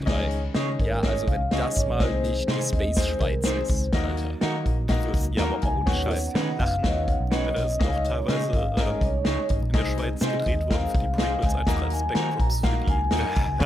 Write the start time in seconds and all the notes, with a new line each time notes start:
0.05 C#2 D#3 G#3 C#4 D#4 G#4 D#5, kick, snare, crash
0.31 closed hi-hat
0.54 C#3 C#4 D#4 G#4 C#5 D#5, snare, closed hi-hat
0.80 G#1 A#4, kick, closed hi-hat
1.03 C#4 D#4 G#4 C#5 D#5, kick, snare, closed hi-hat
1.28 C2 F5, kick, closed hi-hat
1.51 C#2 C#4 D#4 G#4 C#5 D#5, snare, closed hi-hat
1.75 G#1 C#5, kick, closed hi-hat
1.88 A#1
2.00 C2 C4 D#4 G#4 C5 D#5, kick, snare, closed hi-hat
2.24 closed hi-hat
2.48 C3 C4 D#4 G#4 C5 D#5, snare, closed hi-hat
2.72 D#2 D#5, kick, closed hi-hat
2.96 C4 D#4 G#4 C5, kick, snare, closed hi-hat
3.20 C2 A#4, kick, closed hi-hat
3.44 C4 D#4 G#4 C5, snare, closed hi-hat
3.68 C#2, kick, closed hi-hat
3.93 D#2 F#3 A#3 D#4 F#4 D#5, kick, snare, closed hi-hat
4.17 closed hi-hat
4.41 D#3 A#3 D#4 F#4 A#4 D#5, snare, closed hi-hat
4.66 A#1, kick, closed hi-hat
4.89 A#3 D#4 F#4 D#5, kick, snare, closed hi-hat
5.14 C#2, kick, closed hi-hat
5.37 D#2 A#3 D#4 F#4 A#4, snare, closed hi-hat
5.62 C2 G#5, kick, closed hi-hat
5.76 C#2
5.86 D#2 B3 C#4 D#4 F#4 C#5 F#5, kick, snare, closed hi-hat
6.10 closed hi-hat
6.34 D#3 B3 C#4 D#4 F#4 B4 D#5, snare, closed hi-hat
6.59 F#1 F5, kick, closed hi-hat
6.83 D#2 B3 D#4 F#4 C#5 D#5, kick, snare, closed hi-hat
6.97 F5
7.08 F#5, kick, closed hi-hat
7.20 B1
7.31 B3 C#4 D#4 F#4 B4 C#5 D#5, snare, closed hi-hat
7.56 B1 D#5, snare, closed hi-hat
7.79 C#2 G#3 C#4 D#4 G#4 D#5, kick, snare, closed hi-hat
7.94 D#5
8.04 C#5, closed hi-hat
8.28 C#3 C#4 D#4 G#4 C#5 D#5, snare, closed hi-hat
8.43 D#5
8.53 G#1 F5, kick, closed hi-hat
8.77 C#4 D#4 G#4 A#4 D#5, kick, snare, closed hi-hat
9.01 C2 C#5, kick, closed hi-hat
9.24 C#2 C#4 D#4 G#4 C#5 D#5, snare, closed hi-hat
9.49 G#1, kick, closed hi-hat
9.62 A#1
9.72 C2 C4 D#4 G#4 D#5, kick, snare, closed hi-hat
9.97 closed hi-hat
10.21 C3 C4 D#4 G#4 C5 D#5, snare, closed hi-hat
10.46 D#2, kick, closed hi-hat
10.70 C4 D#4 G#4 A#4 F5, kick, snare, closed hi-hat
10.95 C2, kick, closed hi-hat
11.18 C4 D#4 G#4 C5 D#5 F5, snare, closed hi-hat
11.42 C#2 G#5, kick, snare, closed hi-hat
11.66 D#2 F#3 A#3 D#4 F#4 D#5 A#5, kick, snare, closed hi-hat
11.90 G#5, closed hi-hat
12.14 D#3 A#3 D#4 F#4 A#4 C5, snare, closed hi-hat
12.40 A#1 A#5, kick, closed hi-hat
12.63 A#3 D#4 F#4 F5, kick, snare, closed hi-hat
12.88 C#2 G#5, kick, closed hi-hat
13.11 D#2 A#3 D#4 F#4 A#4 D#5, snare, closed hi-hat
13.35 C2, kick, closed hi-hat
13.48 C#2
13.58 D#3 B3 C#4 D#4 F#4 C#5